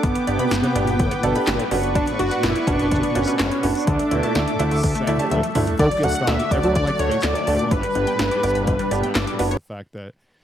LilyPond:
<<
  \new Staff \with { instrumentName = "Analog synth pad" } { \time 4/4 \key d \major \tempo 4 = 125 << { <g'' d'''>2.~ <g'' d'''>8 <d'' cis'''>8~ | <d'' cis'''>1 | <e'' d'''>1 | <a fis'>1 |
<d' b'>2.~ <d' b'>8 cis''8 | } \\ { b'1~ | b'1 | a'1 | d1 |
g2.~ g8 b8 | } >> }
  \new Staff \with { instrumentName = "Analog synth lead" } { \time 4/4 \key d \major b2.~ b8 r8 | d'8 fis'8 e'8 d'4 cis'8 cis'8 d'8~ | d'2~ d'8 r4. | d''8 fis''8 e''8 d''8 d''8 cis''8 d''4 |
b'2.~ b'8 r8 | }
  \new Staff \with { instrumentName = "Grand piano" } { \time 4/4 \key d \major r8 <b d' g'>16 <b d' g'>16 r8 <b d' g'>16 r8. <b d' a'>16 <b d' g'>16 r8 <b d' fis'>8~ | <b d' fis'>16 r16 <b d' fis'>16 <b d' fis'>16 r8 <b d' fis'>16 r8. <b d' fis'>16 <b d' fis'>16 r8 <b d' fis'>16 r16 | r8 <a d' e'>16 <a d' e'>16 r8 <a d' e'>16 r8. <a d' e'>16 <a d' g'>16 r8 <a d' e'>16 r16 | r8 <a d' fis'>16 r8. <a d' fis'>16 r8. <a d' fis'>16 r8. <a d' fis'>16 r16 |
r8 <b d' g'>16 r8. <b d' g'>16 r8. <b d' g'>16 r8. <b d' fis'>8 | }
  \new Staff \with { instrumentName = "Synth pluck" } { \time 4/4 \key d \major d16 b16 d''16 b''16 g''16 b16 d'16 b16 d16 b16 d''16 b''16 g''16 b16 cis'16 r16 | d16 b16 d'16 b'16 fis'16 b16 cis'16 b16 d16 b16 d'16 b'16 fis'16 b16 cis'16 r16 | d16 a16 d''16 a''16 e''16 a16 d'16 a16 d16 a16 d''16 a''16 e''16 a16 d'16 r16 | d16 fis16 r16 fis''16 r16 d'''16 d'''16 a''16 d16 fis16 d''16 fis''16 d'''16 d'''16 a''16 d'''16 |
d16 g16 r16 g''16 r16 d'''16 d'''16 b''16 d16 g16 d''16 g''16 d'''16 d'''16 b'16 cis''16 | }
  \new Staff \with { instrumentName = "Analog synth bass" } { \clef bass \time 4/4 \key d \major g,,16 r16 g,,16 r16 g,,16 r16 g,,16 g,,16 g,,16 r16 g,,16 r16 g,,16 r16 fis,,8~ | fis,,16 r16 fis,,16 r16 fis,,16 r16 fis,,16 fis,,16 fis,,16 r16 fis,,16 r16 fis,,16 r16 fis,,16 r16 | d,16 r16 d,16 r16 d,16 r16 d,16 d,16 d,16 r16 d,16 r16 d,16 r16 d,16 r16 | d,16 r16 d,16 r16 d,16 r16 d,16 d,16 d,16 r16 d,16 r16 d,16 r16 d,16 r16 |
g,,16 r16 g,,16 r16 g,,16 r16 g,,16 g,,16 g,,16 r16 g,,16 r16 g,,16 r16 fis,,8 | }
  \new DrumStaff \with { instrumentName = "Drums" } \drummode { \time 4/4 <hh bd>16 hh16 hh16 hh16 <hh sn>16 hh16 hh16 hh16 <hh bd>16 hh16 hh16 hh16 <hc hh sn>16 hh16 hho16 hh16 | <hh bd>16 hh16 hh16 hh16 <hh sn>16 hh16 <hh bd>16 hh16 <hh bd>16 hh16 hh16 hh16 <hc hh sn>16 hh16 hho16 hh16 | <hh bd>16 hh16 hh16 hh16 <hh sn>16 hh16 hh16 hh16 <hh bd>16 hh16 hh16 hh16 <hh tommh>16 hh16 <hho toml>16 <hh tomfh>16 | <hh bd>16 hh16 hh16 hh16 <hh sn>16 hh16 <hh bd>16 hh16 <hh bd>16 hh16 hh16 hh16 <hc hh sn>16 hh16 hho16 hh16 |
<hh bd>16 hh16 hh16 hh16 <hh sn>16 hh16 hh16 hh16 <hh bd>16 hh16 hh16 hh16 <hc hh sn>16 hh16 hho16 hh16 | }
>>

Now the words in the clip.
is going to be like really thrilled with because your image of yourself is uh, very sa- like focused on everyone likes baseball. Everyone likes me because of baseball. It's not because of the fact that